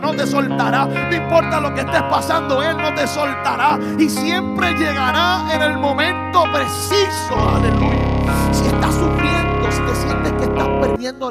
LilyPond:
<<
  \new Staff \with { instrumentName = "Glockenspiel" } { \time 4/4 \key des \major \tempo 4 = 66 r1 | r1 | des'''4 f'''4 des'''4 f'''4 | }
  \new Staff \with { instrumentName = "Ambient pad" } { \time 4/4 \key des \major r1 | r1 | <aes' f'' des'''>1 | }
  \new Staff \with { instrumentName = "Clean electric guitar" } { \clef bass \time 4/4 \key des \major des,8 des8 f'8 aes8 des8 aes8 f'8 aes8 | aes,8 c'8 aes'8 ees'8 c'8 ees'8 aes'8 ees'8 | des,8 aes,8 des8 aes8 f'8 aes8 aes,8 des8 | }
  \new Staff \with { instrumentName = "Fingered electric bass" } { \clef bass \time 4/4 \key des \major r1 | r1 | des,,1 | }
>>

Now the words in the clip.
no te soltará. No importa lo que estés pasando, Él no te soltará y siempre llegará en el momento preciso, aleluya. Si estás sufriendo, si te sientes que estás perdiendo